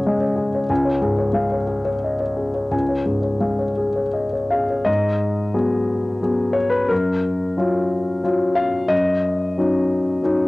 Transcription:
Already playing: F#2 C#3 G#3 G#4 C#5 F#5 G#5
0.06 G#3 D#5
0.20 C#5
0.36 G#4
0.55 C#5
0.70 C#2 G#5
0.85 C#5
1.02 G#2 G#4
1.18 C#5
1.33 G#3 F5
1.52 C#5
1.67 G#4
1.85 C#5
2.04 D#5
2.20 C#5
2.37 G#4
2.54 C#5
2.71 C#2 G#5
2.89 C#5
3.06 G#2 G#4
3.22 C#5
3.40 G#3 F5
3.59 C#5
3.77 G#4
3.96 C#5
4.13 D#5
4.33 C#5
4.50 G#4 F5
4.70 C#5
4.85 G#2 D#5
5.54 F#3 B3 G#4
6.22 F#3 B3 G#4
6.53 C#5
6.70 B4
6.88 F#2 A#4
7.57 F#3 C#4 F4
8.24 F#3 C#4 F4
8.55 F5
8.88 F#2 D#5
9.58 F#3 C#4 D#4
10.23 F#3 C#4 D#4

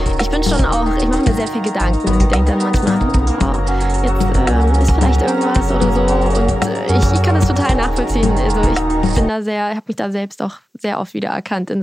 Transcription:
Already playing: D#1 D#3 F#3 A#3 C#4 D#4 F#4 A#4 A#5
0.06 kick, open hi-hat, shaker
0.09 shaker
0.13 shaker
0.16 D#3, snare, open hi-hat, shaker
0.20 shaker
0.23 shaker
0.26 shaker
0.29 D#3, open hi-hat, shaker
0.33 shaker
0.46 A#3, low conga, shaker
0.48 shaker
0.51 shaker
0.53 shaker
0.55 shaker
0.57 kick, open hi-hat, shaker
0.59 D#3, shaker
0.72 D#4, open hi-hat, shaker
0.86 D#3, shaker
0.99 F#3, shaker
1.13 D#3, open hi-hat, shaker
1.16 shaker
1.20 shaker
1.23 D#3, open hi-hat, low conga, shaker
1.26 kick, shaker
1.30 shaker
1.33 shaker
1.37 open hi-hat, shaker
1.40 shaker
1.46 shaker
1.53 A#3
1.66 open hi-hat, shaker
1.80 G#1 D#3, open hi-hat, shaker
1.93 D#3, open hi-hat, shaker
2.00 open hi-hat
2.06 G#1 B3, open hi-hat, low conga, shaker
2.13 open hi-hat
2.20 D#3, kick, open hi-hat, shaker
2.33 C#2 D#4, snare, open hi-hat, shaker
2.46 D#3, open hi-hat, shaker
2.60 B3, shaker
2.73 B3, kick, open hi-hat
2.78 open hi-hat
2.82 open hi-hat
2.87 A#3, open hi-hat, low conga, shaker
2.92 open hi-hat
2.96 open hi-hat
3.00 D#4, kick, shaker
3.10 B3, shaker
3.14 B1, kick, shaker
3.27 A#3, open hi-hat, shaker
3.40 F#1 F#3, kick, open hi-hat, low conga, shaker
3.54 F#3, open hi-hat, shaker
3.59 C#4
3.67 C#4 F#5, shaker
3.80 F#3, open hi-hat, shaker
3.90 G#4, open hi-hat
3.94 F#4, open hi-hat
3.98 open hi-hat
4.07 F#3, open hi-hat, shaker
4.20 A#3 A#4, low conga, shaker
4.34 F#3, kick, open hi-hat, shaker
4.47 C#2 F#3 G#5, snare, open hi-hat, shaker
4.61 open hi-hat, shaker
4.67 open hi-hat
4.74 A#3, open hi-hat, shaker
4.81 open hi-hat
4.88 kick, open hi-hat, shaker
5.01 F#3, open hi-hat, low conga, shaker
5.15 F#3, shaker
5.28 C#4 A#5, shaker
5.41 F#3, open hi-hat, shaker
5.55 F#1 F#4, kick, open hi-hat, shaker
5.68 F#3, open hi-hat
5.81 A#3, low conga, shaker
5.95 F#3, shaker
6.08 F#3 F#5, open hi-hat, shaker
6.21 open hi-hat, shaker
6.26 open hi-hat
6.30 open hi-hat
6.35 A#3, shaker
6.48 kick, open hi-hat, shaker
6.62 F#3, snare, open hi-hat, low conga, shaker
6.75 F#3, open hi-hat, shaker
6.88 F#2 C#4 F#5, shaker
7.02 F#3, kick, open hi-hat, shaker
7.15 F#4, open hi-hat, shaker
7.29 F#3, shaker
7.42 A#3, kick, low conga, shaker
7.55 F#3, open hi-hat, shaker
7.60 open hi-hat
7.65 G#5, open hi-hat
7.69 D#1 D#3, kick, open hi-hat, shaker
7.79 D#4, open hi-hat, shaker
7.96 F#3, shaker
8.09 F#1, open hi-hat
8.23 D#3, open hi-hat, low conga, shaker
8.36 D#3, open hi-hat, shaker
8.49 D#1 A#3 A#5, shaker
8.63 D#3 F#4, kick, open hi-hat, shaker
8.76 D#4, snare, open hi-hat, shaker
8.90 D#3, open hi-hat, shaker
9.03 F#3, low conga, shaker
9.06 shaker
9.08 shaker
9.10 shaker
9.13 shaker
9.14 D#3, kick, open hi-hat, shaker
9.17 shaker

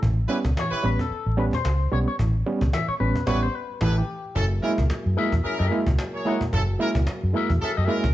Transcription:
0.02 A1 A2 E3, cajon bass
0.28 G3 B3 C#4 E4 G4 B4, cajon slap
0.44 C#2 B3 C#4, cajon bass
0.57 A2 E3 C#5, cajon slap
0.71 E4 G4 B4, muted fingered electric bass stroke
0.83 A1 G3 B3 C#4 B4, cajon slap
0.99 B3 C#4 A4, cajon bass
1.11 muted fingered electric bass stroke, cajon slap
1.26 A1, cajon slap
1.37 G3 B3 C#4 B4, cajon slap
1.53 C5, cajon bass, cajon slap
1.65 C#2, cajon slap
1.80 cajon slap
1.92 B1 G3 B3 C#4 C#5, cajon slap
2.07 C#5, cajon slap
2.19 A1 A2 E3, cajon bass
2.46 G3 B3 C#4, cajon slap
2.61 C#2 B3 C#4, cajon bass
2.73 A2 E3 E5, cajon slap
2.88 C#5, muted fingered electric bass stroke
3.00 A1 G3 B3 C#4 B4
3.15 B3 C#4, cajon bass
3.27 A1 G3 B3 C#4 E4 G4 B4 C#5, cajon bass, cajon slap
3.43 C5
3.55 B4
3.81 A1 A2 E3 E4 G4 A4 B4, cajon bass, cajon slap
3.98 G4
4.35 F#1 F#3 A#3 C#4 E4 G#4 A4, cajon bass
4.62 G#3 A#3 C#4 E4 A#4, cajon slap
4.78 C#2 A#3 E4, cajon bass
4.90 F#3, muted fingered electric bass stroke, cajon slap
5.05 F#2, cajon slap
5.17 G#3 A#3 E4 G#4 A#4 E5, cajon slap
5.32 E2 A#3 E4, cajon bass
5.44 C#4 E4 G#4 A#4 E5, muted fingered electric bass stroke, cajon slap
5.59 F#2 G#4 A#4 E5, cajon slap
5.71 G#3 A#3 E4
5.86 C#2, cajon bass, cajon slap
5.99 cajon slap
6.13 G#4 A#4 C#5, cajon slap
6.25 G#3 A#3 E4 G#4 A#4 F#5, cajon slap
6.40 cajon bass, cajon slap
6.52 F#1 F#3 C#4 E4 F#4 A4, cajon bass
6.79 G#3 A#3 C#4 E4 A#4, cajon slap
6.95 C#2 A#3 E4, cajon bass
7.06 F#3, muted fingered electric bass stroke, cajon slap
7.22 F#2, cajon slap
7.33 G#3 A#3 E4 G#4 A#4 E5, cajon slap
7.49 E2 A#3 E4, cajon bass
7.61 C#4 E4 G#4 A4 A#4 E5, muted fingered electric bass stroke, cajon slap
7.77 F#2 G#4 A#4 E5, cajon slap
7.88 G#3 A#3 C#4 E4 A#4
8.04 C#2, cajon bass, cajon slap

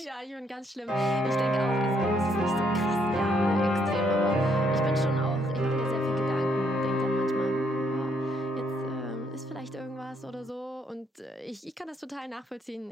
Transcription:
0.88 C3 G3 C4 G4 D#5 G5
1.25 G3 C4 G4 C5 D#5
1.66 A#4 G5
1.95 C5
2.00 F2 G#3 C4 F4
2.04 F2 G#3 G#4 G#5
2.34 G4
2.38 G#3 C4 F4
2.43 G#3 A#5
2.78 G#5
3.13 G2 F3 C4 F4 G4 G5
3.46 A#4
3.56 F3 C5
3.86 D5
3.90 G2 F3 D4 F4 B4 D5
4.30 C3 D#3 C4 D#4 C5
4.34 D#5
5.56 C3 D#4 G4 C5
5.64 G3
5.71 C4
5.78 D#4
5.85 C5

